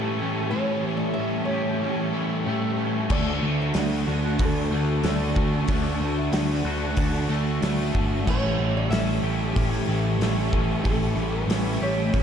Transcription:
Already playing: distorted electric guitar A2 E3 A3, clean electric guitar E3 A3 C#4 G4, overdriven electric guitar G3 C#4 G4 A4, analog synth pad G4 E5 A5 C#6
0.19 distorted electric guitar E3 A3, overdriven electric guitar G3 C#4 G4 A4
0.51 overdriven electric guitar A2 E3 G3 C#4 G4, distorted electric guitar A2 E3, nylon-string guitar C#5
0.55 distorted electric guitar A3, overdriven electric guitar A4
0.84 clean electric guitar E3, distorted electric guitar E3 A3, overdriven electric guitar G3 C#4 G4 A4
0.97 nylon-string guitar D5
1.14 distorted electric guitar A2, overdriven electric guitar G3 C#4, nylon-string guitar E5
1.18 distorted electric guitar E3 A3, overdriven electric guitar G4 A4
1.45 distorted electric guitar A3, overdriven electric guitar G4 A4, nylon-string guitar C#5
1.50 distorted electric guitar E3, overdriven electric guitar G3 C#4
1.80 overdriven electric guitar A2 E3 G3 C#4 G4 A4
2.12 clean electric guitar E3, overdriven electric guitar E3 G3 A3 C#4 G4 A4
2.16 overdriven electric guitar A2
2.45 distorted electric guitar A2 E3 A3, overdriven electric guitar G3 C#4 G4 A4, clean electric guitar A3
2.77 overdriven electric guitar G3 C#4 G4 A4, distorted electric guitar A3
2.81 distorted electric guitar E3
3.09 picked electric bass D2, overdriven electric guitar D3 A3 D4 F#4 A4, distorted electric guitar D3 A3, analog synth pad F#4 D5 A5, nylon-string guitar D5, kick, crash
3.13 distorted electric guitar D4
3.41 picked electric bass D2, clean electric guitar A3, distorted electric guitar D4, overdriven electric guitar D4 F#4 A4
3.46 distorted electric guitar A3
3.62 nylon-string guitar E5
3.74 picked electric bass D2, distorted electric guitar D3 A3, overdriven electric guitar A3 D4 F#4, snare, open hi-hat
3.78 distorted electric guitar D4, overdriven electric guitar A4, nylon-string guitar F#5
4.07 picked electric bass D2, distorted electric guitar A3 D4, overdriven electric guitar D4 F#4 A4
4.39 picked electric bass D2, overdriven electric guitar D3 A3 D4 F#4 A4, kick, open hi-hat
4.45 nylon-string guitar A4
4.71 picked electric bass D2, clean electric guitar A3, overdriven electric guitar A3 D4 F#4 A4
4.75 overdriven electric guitar D3 D4
5.03 picked electric bass D2, distorted electric guitar D3 A3, overdriven electric guitar A3 D4 F#4 A4, snare, open hi-hat
5.07 distorted electric guitar D4
5.35 picked electric bass D2, distorted electric guitar D4, overdriven electric guitar D4 F#4 A4, kick
5.40 distorted electric guitar A3
5.67 picked electric bass D2, overdriven electric guitar D3 A3 D4 F#4 A4, distorted electric guitar D3 A3 D4, nylon-string guitar D5, kick, open hi-hat
6.00 picked electric bass D2, clean electric guitar A3, distorted electric guitar A3 D4, overdriven electric guitar D4 F#4 A4
6.18 nylon-string guitar E5
6.32 picked electric bass D2, distorted electric guitar D3 A3 D4, overdriven electric guitar A3 D4 F#4 A4, nylon-string guitar F#5, snare, open hi-hat
6.64 picked electric bass D2, distorted electric guitar D4, overdriven electric guitar D4 F#4 A4
6.68 distorted electric guitar A3
6.96 picked electric bass D2, overdriven electric guitar D3 A3 D4 F#4 A4, nylon-string guitar A5, kick, open hi-hat
7.28 picked electric bass D2, clean electric guitar A3, overdriven electric guitar A3 D4 F#4 A4
7.33 overdriven electric guitar D3
7.60 picked electric bass D2, distorted electric guitar D3 A3, overdriven electric guitar A3 D4 F#4 A4, snare, open hi-hat
7.64 distorted electric guitar D4
7.92 picked electric bass G1, distorted electric guitar D4, overdriven electric guitar D4 F#4 A4, kick
7.97 distorted electric guitar A3
8.25 picked electric bass A1, overdriven electric guitar A2 E3 G3 C#4 E4 A4, distorted electric guitar A2 E3 A3, analog synth pad G4 E5 C#6, kick, crash
8.30 nylon-string guitar C#5
8.57 picked electric bass A1, clean electric guitar E3, overdriven electric guitar G3 C#4 E4 A4, distorted electric guitar A3
8.62 distorted electric guitar E3
8.77 nylon-string guitar D5
8.89 picked electric bass A1, distorted electric guitar A2 E3, overdriven electric guitar G3 C#4 E4, nylon-string guitar E5, snare, open hi-hat
8.94 distorted electric guitar A3, overdriven electric guitar A4
9.23 picked electric bass A1, distorted electric guitar E3 A3, overdriven electric guitar G3 C#4 E4 A4, clean electric guitar G4
9.54 picked electric bass A1, overdriven electric guitar A2 E3 G3, nylon-string guitar G4, kick, open hi-hat
9.58 overdriven electric guitar C#4 E4 A4
9.87 picked electric bass A1, overdriven electric guitar A2 E3 A3 E4 A4, clean electric guitar E3
9.91 overdriven electric guitar G3 C#4
10.19 picked electric bass A1, distorted electric guitar A2 E3 A3, overdriven electric guitar G3 C#4, clean electric guitar A3, snare, open hi-hat
10.23 overdriven electric guitar E4 A4
10.52 picked electric bass A1, distorted electric guitar E3 A3, overdriven electric guitar G3 C#4 E4 A4, kick
10.84 picked electric bass A1, distorted electric guitar A2 E3 A3, overdriven electric guitar A2 E3 G3 C#4 E4 A4, nylon-string guitar A4, analog synth pad B5, kick, open hi-hat
11.16 picked electric bass A1, clean electric guitar E3, distorted electric guitar E3 A3, overdriven electric guitar C#4 E4 A4
11.20 overdriven electric guitar G3
11.33 nylon-string guitar B4
11.47 picked electric bass A1, distorted electric guitar A2 E3 A3, overdriven electric guitar G3 C#4 E4 A4, snare, open hi-hat
11.80 picked electric bass A1, distorted electric guitar E3 A3, overdriven electric guitar G3 C#4 E4 A4, clean electric guitar G4, nylon-string guitar C#5
12.12 picked electric bass A1, overdriven electric guitar A2 E3 G3 C#4 E4 A4, kick, open hi-hat

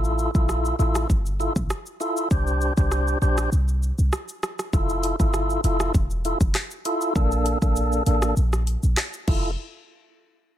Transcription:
Already playing: 808-style bass A1, tonewheel organ E4 F4 A4
0.04 shaker
0.19 shaker
0.35 808-style bass A#1, tonewheel organ E4 F4 A4, kick, shaker
0.49 cross-stick, shaker
0.65 shaker
0.79 808-style bass A1, tonewheel organ E4 F4 A4, shaker
0.95 cross-stick, shaker
1.10 808-style bass G1, kick, shaker
1.26 shaker
1.40 tonewheel organ E4 F4 A4, shaker
1.56 808-style bass A1, kick, shaker
1.70 cross-stick, shaker
1.86 shaker
2.00 tonewheel organ E4 F4 A4, shaker
2.17 shaker
2.31 808-style bass C2, tonewheel organ D4 G4 C5, kick, shaker
2.47 shaker
2.61 shaker
2.77 808-style bass C2, tonewheel organ D4 G4 C5, kick, shaker
2.92 cross-stick, shaker
3.08 shaker
3.22 808-style bass A#1, tonewheel organ D4 G4 C5, shaker
3.38 cross-stick, shaker
3.52 808-style bass C2, shaker
3.68 shaker
3.83 shaker
3.98 808-style bass C2, shaker
4.12 cross-stick, shaker
4.29 shaker
4.43 cross-stick, shaker
4.59 cross-stick, shaker
4.73 808-style bass F1, tonewheel organ E4 F4 A4, kick, shaker
4.89 shaker
5.03 closed hi-hat, shaker
5.20 808-style bass G1, tonewheel organ E4 F4 A4, kick, shaker
5.34 cross-stick, shaker
5.50 shaker
5.64 808-style bass F1, tonewheel organ E4 F4 A4, closed hi-hat, shaker
5.80 cross-stick, shaker
5.94 808-style bass E1, kick, shaker
6.11 shaker
6.25 tonewheel organ E4 F4 A4, closed hi-hat, shaker
6.41 808-style bass F1, kick, shaker
6.55 cross-stick, clap, shaker
6.71 shaker
6.85 tonewheel organ E4 F4 A4, closed hi-hat, shaker
7.01 shaker
7.16 808-style bass A#1, tonewheel organ A#3 D4 A4, kick, shaker
7.32 shaker
7.46 closed hi-hat, shaker
7.62 808-style bass A#1, tonewheel organ A#3 D4 A4, kick, shaker
7.76 shaker
7.92 shaker
8.06 808-style bass A1, tonewheel organ A#3 D4 A4, closed hi-hat, shaker
8.22 cross-stick, shaker
8.37 808-style bass A#1, shaker
8.53 cross-stick, shaker
8.67 closed hi-hat, shaker
8.83 808-style bass A#1, shaker
8.97 cross-stick, clap, shaker
9.13 shaker
9.27 808-style bass F1, tonewheel organ E4 F4 A4, kick, crash

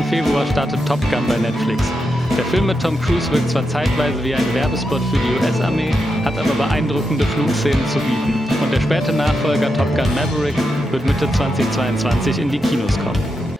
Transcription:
Already playing: overdriven electric guitar D3 A3, lead electric guitar F#5
0.00 picked electric bass D2
0.13 snare
0.23 picked electric bass D2, overdriven electric guitar D3 A3 D4, snare, open hi-hat
0.38 snare
0.49 picked electric bass D2, overdriven electric guitar D3 A3, kick
0.76 picked electric bass D2, overdriven electric guitar D3 A3, open hi-hat
1.02 picked electric bass C3, overdriven electric guitar D3 A3 D4, lead electric guitar A5, kick
1.27 picked electric bass C3, overdriven electric guitar D3 A3, lead electric guitar D6, snare, open hi-hat
1.54 picked electric bass D3, overdriven electric guitar D3 A3, lead electric guitar B5
1.78 picked electric bass E1, overdriven electric guitar E2 B2 E3, kick, crash
2.06 picked electric bass E1, overdriven electric guitar E2 B2
2.18 snare
2.30 picked electric bass E1, overdriven electric guitar E2 B2 E3, snare, open hi-hat
2.55 picked electric bass E1, overdriven electric guitar E2 B2, kick
2.81 picked electric bass E1, overdriven electric guitar E2 B2, open hi-hat
3.05 overdriven electric guitar E2 B2 E3, picked electric bass E2, kick
3.33 picked electric bass E1, overdriven electric guitar E2 B2, snare, open hi-hat
3.57 picked electric bass E1, overdriven electric guitar E2 B2
3.83 picked electric bass B1, overdriven electric guitar B2 F#3 B3, kick, open hi-hat
4.09 picked electric bass B1, overdriven electric guitar B2 F#3
4.34 picked electric bass B1, overdriven electric guitar B2 F#3 B3, snare, open hi-hat
4.63 picked electric bass B1, overdriven electric guitar B2 F#3, lead electric guitar A5, kick
4.78 lead electric guitar B5
4.88 picked electric bass B1, overdriven electric guitar B2 F#3, open hi-hat
5.15 picked electric bass A2, overdriven electric guitar B2 F#3 B3, kick
5.39 picked electric bass A2, overdriven electric guitar B2 F#3, snare, open hi-hat
5.54 lead electric guitar A5
5.65 picked electric bass B1, overdriven electric guitar B2 F#3
5.83 lead electric guitar G5
5.91 picked electric bass A1, overdriven electric guitar A2 E3 A3, kick, open hi-hat
5.95 lead electric guitar E5
6.09 lead electric guitar G5
6.16 picked electric bass A1, overdriven electric guitar A2 E3
6.33 snare
6.41 picked electric bass A1, overdriven electric guitar A2 E3 A3, snare, open hi-hat
6.46 lead electric guitar E5
6.69 picked electric bass A1, overdriven electric guitar A2 E3, kick
6.93 picked electric bass A1, overdriven electric guitar A2 E3, open hi-hat
7.18 overdriven electric guitar A2 E3 A3, picked electric bass A2, kick
7.44 picked electric bass A1, overdriven electric guitar A2 E3, open hi-hat
7.48 snare
7.71 picked electric bass D2, overdriven electric guitar D3 A3 D4, lead electric guitar B4, kick
7.86 lead electric guitar D5
7.95 picked electric bass D2, overdriven electric guitar D3 A3 D4, open hi-hat
7.99 lead electric guitar E5
8.12 lead electric guitar A5
8.23 picked electric bass D2, overdriven electric guitar D3 A3
8.48 picked electric bass D2, overdriven electric guitar D3 A3 D4, snare, open hi-hat
8.61 lead electric guitar E5, snare
8.74 picked electric bass D2, overdriven electric guitar D3 A3, kick
8.92 lead electric guitar D5
9.00 picked electric bass D2, overdriven electric guitar D3 A3, open hi-hat
9.17 lead electric guitar D5
9.25 picked electric bass C3, overdriven electric guitar D3 A3 D4, lead electric guitar D5, kick
9.52 picked electric bass C3, overdriven electric guitar D3 A3, snare
9.78 overdriven electric guitar D3 A3, picked electric bass D3, mid tom
9.93 floor tom
10.03 picked electric bass E1, overdriven electric guitar E2, kick, crash
10.29 picked electric bass E1, overdriven electric guitar E2
10.55 picked electric bass D2, overdriven electric guitar D3, snare, open hi-hat
10.81 picked electric bass E1, overdriven electric guitar E2
11.05 picked electric bass E1, overdriven electric guitar E2, kick, open hi-hat
11.32 picked electric bass F#1, overdriven electric guitar F#2, kick
11.59 picked electric bass A1, overdriven electric guitar A2, snare, open hi-hat
12.09 picked electric bass F#1, overdriven electric guitar F#2, kick, open hi-hat
12.36 picked electric bass E1, overdriven electric guitar E2
12.63 snare, open hi-hat
12.88 picked electric bass G1, overdriven electric guitar G2, kick
13.14 picked electric bass E1, overdriven electric guitar E2, kick, open hi-hat
13.40 picked electric bass E1, overdriven electric guitar E2

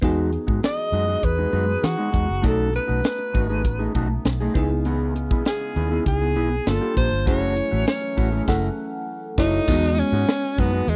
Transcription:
0.01 fingered electric bass E2, woodwind section E3 D#4 F#4 G#4, clean electric guitar G#3 D#4 F#4, fm electric piano B3 D#4 F#4 G#4, kick, closed hi-hat
0.32 muted clean electric guitar stroke, closed hi-hat
0.47 fingered electric bass G#2, clean electric guitar G#3 D#4 F#4, kick
0.63 alto saxophone D#5, snare, closed hi-hat
0.77 muted clean electric guitar stroke
0.92 fingered electric bass F#2, clean electric guitar G#3 D#4 F#4, closed hi-hat
1.08 clean electric guitar G#3 D#4 F#4
1.23 fingered electric bass E2, alto saxophone B4, muted clean electric guitar stroke, kick, closed hi-hat
1.38 clean electric guitar G#3 D#4 F#4
1.53 fingered electric bass F#2, clean electric guitar G#3 D#4 F#4, closed hi-hat
1.67 muted clean electric guitar stroke
1.82 fingered electric bass E3, alto saxophone F#4, muted clean electric guitar stroke, snare, closed hi-hat
1.97 clean electric guitar G#3 D#4 F#4
2.12 fingered electric bass E2, clean electric guitar G#3 D#4 F#4, kick, closed hi-hat
2.27 fingered electric bass F#1, muted clean electric guitar stroke
2.42 fingered electric bass B1, clean electric guitar A3 D#4 F#4, woodwind section A3 B3, fm electric piano C#4 D#4 F#4 A4, alto saxophone A4, kick, closed hi-hat
2.74 alto saxophone B4, closed hi-hat
2.87 fingered electric bass B1, clean electric guitar A3 D#4 F#4
3.03 muted clean electric guitar stroke, snare, closed hi-hat
3.18 muted clean electric guitar stroke
3.34 fingered electric bass G#1, clean electric guitar A3 D#4 F#4, kick, closed hi-hat
3.49 clean electric guitar A3 D#4 G#4
3.64 fingered electric bass A1, muted clean electric guitar stroke, kick, closed hi-hat
3.79 clean electric guitar A3 D#4 G#4
3.95 fingered electric bass B1, clean electric guitar A3 D#4 F#4, kick, closed hi-hat
4.10 muted clean electric guitar stroke
4.25 fingered electric bass B1, muted clean electric guitar stroke, snare, closed hi-hat
4.40 clean electric guitar A3 D#4 G#4
4.54 fingered electric bass C#2, woodwind section C#3 G#3 C#4, fm electric piano B3 D#4 E4 G#4, clean electric guitar B3 E4 G#4, kick, closed hi-hat
4.71 muted clean electric guitar stroke
4.85 clean electric guitar B3 E4 G#4, closed hi-hat
5.16 muted clean electric guitar stroke, closed hi-hat
5.31 fingered electric bass B1, clean electric guitar B3 E4 G#4, kick
5.45 alto saxophone G#4, muted clean electric guitar stroke, snare, closed hi-hat
5.61 muted clean electric guitar stroke
5.76 fingered electric bass D#2, clean electric guitar B3 E4 G#4, closed hi-hat
5.91 clean electric guitar B3 E4 G#4
6.06 fingered electric bass C#2, alto saxophone G#4, muted clean electric guitar stroke, kick, closed hi-hat
6.21 clean electric guitar B3 E4 G#4
6.36 fingered electric bass B1, clean electric guitar B3 E4 G#4, closed hi-hat
6.51 muted clean electric guitar stroke
6.66 fingered electric bass G1, woodwind section G3 A#3 D4 F4, fm electric piano A#3 D4 F4 A4, alto saxophone A4, muted clean electric guitar stroke, snare, closed hi-hat
6.81 clean electric guitar A#3 F4 G4
6.96 fingered electric bass A#1, clean electric guitar A#3 F4 G4, alto saxophone C5, kick, closed hi-hat
7.11 fingered electric bass G1, muted clean electric guitar stroke
7.26 fingered electric bass F#1, woodwind section E3 F#3 A3 C#4, fm electric piano A3 C#4 E4 G#4, clean electric guitar A3 E4 F#4, alto saxophone C#5, kick, closed hi-hat
7.57 closed hi-hat
7.71 fingered electric bass A1, clean electric guitar A3 E4 F#4
7.86 alto saxophone C#5, muted clean electric guitar stroke, snare, closed hi-hat
8.02 muted clean electric guitar stroke
8.17 fingered electric bass A1, clean electric guitar A3 E4 F#4, kick, open hi-hat
8.32 clean electric guitar A3 E4 G#4
8.47 fingered electric bass F#1, clean electric guitar A3 E4, fm electric piano A4 F#5, kick, snare, crash
9.38 fingered electric bass F#1, clean electric guitar A3 E4 F#4, alto saxophone D#4, fm electric piano E4 C#5, kick, snare, crash
9.67 fingered electric bass E2, clean electric guitar G#3 D#4 F#4, fm electric piano G#3 B3 D#4 F#4, kick, crash
9.83 snare, closed hi-hat
9.98 alto saxophone C#4, closed hi-hat
10.12 fingered electric bass G#2, clean electric guitar G#3 D#4 F#4, closed hi-hat
10.29 snare
10.43 muted clean electric guitar stroke, closed hi-hat
10.58 fingered electric bass F#2, clean electric guitar G#3 D#4 F#4, alto saxophone B3, kick, open hi-hat
10.73 clean electric guitar G#3 D#4 F#4, closed hi-hat
10.88 fingered electric bass E2, alto saxophone G#3, muted clean electric guitar stroke, closed hi-hat

